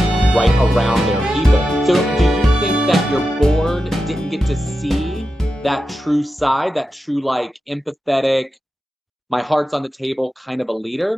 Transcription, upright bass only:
Already playing: A1
0.47 B1
0.96 C#2
1.45 D2
2.44 A1
3.42 A1
4.41 B1
4.91 C#2
5.40 D2
6.38 A1

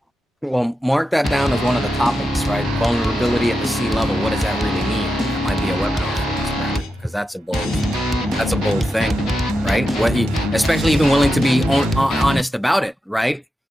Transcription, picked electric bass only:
1.26 C#1
1.46 C#1
1.65 B1
1.84 C#1
2.05 B1
2.25 C#1
2.46 C#1
2.65 G#1
2.85 C#1
3.05 C#1
3.25 C#1
3.44 C#1
3.63 C#1
3.84 C#1
4.02 C#1
4.24 C#1
4.42 C#1
4.61 C#1
4.81 B1
5.01 C#1
5.20 B1
5.39 C#1
5.58 C#1
5.80 G#1
5.98 C#1
6.17 C#1
6.38 C#1
6.57 C#1
7.54 C#1
7.63 C#1
7.74 C#1
7.83 C#1
7.93 B1
8.22 C#1
8.33 C#1
8.42 C#1
8.52 C#1
8.61 G#1
8.72 C#1
9.01 F#1
9.11 C#1
9.21 C#1
9.29 B1
9.49 C#1
9.68 F#1
9.78 C#1
9.90 C#1
9.98 B1
10.08 C#1
10.18 C#1
10.36 G#1
10.47 C#1
10.55 C#1
10.65 A1
10.74 A1
10.85 A1
10.94 A1
11.03 F#1
11.34 A1
11.44 A1
11.55 A1
11.63 A1
11.73 E2
11.83 A1
12.12 D2
12.22 A1
12.31 A1

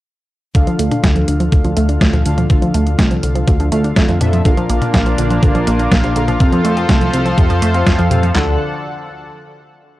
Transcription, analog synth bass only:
0.55 D2
0.79 D2
1.04 D2
1.28 D2
1.52 D2
1.65 D2
1.77 D2
2.01 D2
2.13 D2
2.26 D2
2.50 D2
2.74 D2
2.99 C2
3.23 C2
3.48 D2
3.60 D2
3.72 D2
3.96 F2
4.09 F2
4.21 F2
4.45 A#1
4.70 A#1
4.94 A#1
5.18 A#1
5.43 A#1
5.55 A#1
5.67 A#1
5.91 A#1
6.04 A#1
6.16 A#1
6.40 F2
6.65 F2
6.89 C2
7.13 C2
7.38 F2
7.50 F2
7.62 F2
7.87 F2
7.99 F2
8.11 F2
8.35 D2

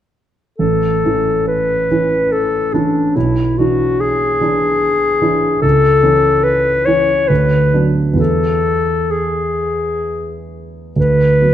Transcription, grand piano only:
0.59 A1
1.05 E3 C#4 E4
1.91 E3 C#4 E4
2.74 E3 C#4 E4
3.16 B1
3.59 E3 D4 E4
4.41 E3 D4 E4
5.21 E3 D4 E4
5.62 C#2
6.03 E3 C#4 E4
6.87 E3 C#4 E4
7.30 D2
7.73 F#3 B3 D4
8.13 E2 E3 B3
10.96 D2
11.41 F#3 B3

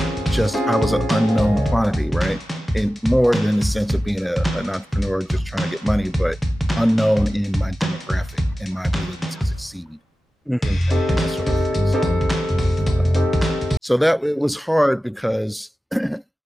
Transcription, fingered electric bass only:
0.16 muted fingered electric bass stroke
0.26 G#1
0.82 A#1
1.38 A#1
1.56 C#2
10.62 F1
11.38 muted fingered electric bass stroke
11.47 F1
11.75 G1
12.03 F2
12.50 F1
12.59 F1
12.78 G1
12.87 F1
13.62 muted fingered electric bass stroke
13.71 F1

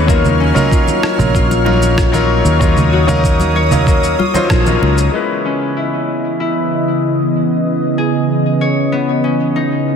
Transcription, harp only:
Already playing: B3 C#4 D#4 G#4 C#5
0.09 A#3
0.40 C#4
0.72 F4
1.35 F4
2.93 F#4
3.56 C#5
3.87 A#3
4.19 F4
4.50 A#3
5.14 B3
5.45 C#4
5.77 E4
6.40 E4
7.98 G#4
8.61 C#5
8.92 B3
9.24 C#4
9.56 D#4

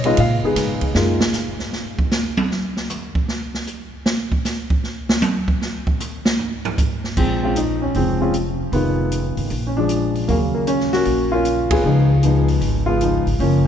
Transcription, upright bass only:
Already playing: B2
0.18 A#2
0.43 muted upright bass stroke
0.56 G#2
0.82 muted upright bass stroke
0.95 F#2
7.17 A#1
7.95 F1
8.72 F1
9.37 G#1
9.51 A#1
10.28 D#2
11.06 A#1
11.84 C#2
12.61 G#1
13.26 G#1
13.39 F#1

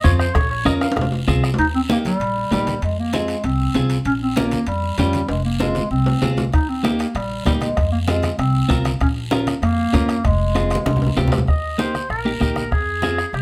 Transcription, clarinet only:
1.59 D#4
1.75 C4
1.92 A#3
2.06 G3
2.52 G3
2.84 G#3
2.99 A#3
3.14 G#3
3.45 C4
4.06 C#4
4.22 C4
4.37 A#3
4.68 G3
4.99 G3
5.29 G#3
5.45 A#3
5.61 G#3
5.91 C4
6.53 D#4
6.69 C4
6.84 A#3
7.15 G3
7.46 G3
7.61 G#3
7.92 A#3
8.07 G#3
8.38 C4
9.01 C#4
9.62 A#3
10.25 G#3

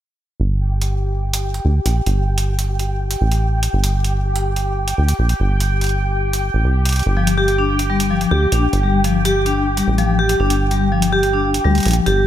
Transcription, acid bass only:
0.40 G1
1.65 D2
1.86 A#1
2.06 G1
3.21 A1
3.73 G1
4.98 D2
5.19 A#1
5.40 G1
6.54 A1
6.65 C2
7.06 G1
8.31 D2
8.52 A#1
8.73 G1
9.88 A1
10.40 G1
11.65 D2
11.86 A#1
12.06 G1

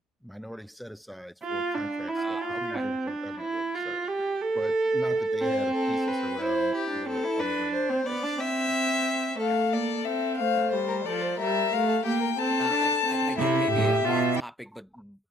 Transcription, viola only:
1.43 F4
1.75 D4
2.08 E4
2.42 F4
2.76 C4
3.07 D4
3.41 E4
3.75 F4
4.08 G4
4.42 A4
5.41 C4
6.41 E4
6.90 D4
7.06 C4
7.24 E4
7.40 D4
7.90 C4
8.07 B3
8.23 D4
8.39 C4
9.39 A3
9.73 A#3
10.07 C4
10.40 A3
10.73 G3
11.07 F3
11.41 G3
11.74 A3
12.06 A#3
12.39 C4
12.71 D4
13.06 C4
13.39 E4
13.71 G4
14.05 F4
14.36 E4

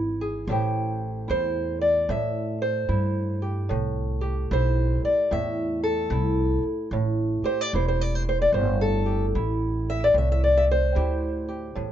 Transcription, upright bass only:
Already playing: G#1
0.47 A1
1.30 E2
2.09 A2
2.89 G2
3.70 C2
4.51 B1
5.03 muted upright bass stroke
5.31 E2
6.10 C2
6.63 muted upright bass stroke
6.91 A1
7.42 muted upright bass stroke
7.73 E1
8.52 G1
9.35 A1
10.14 C2
10.96 D2
11.76 E2

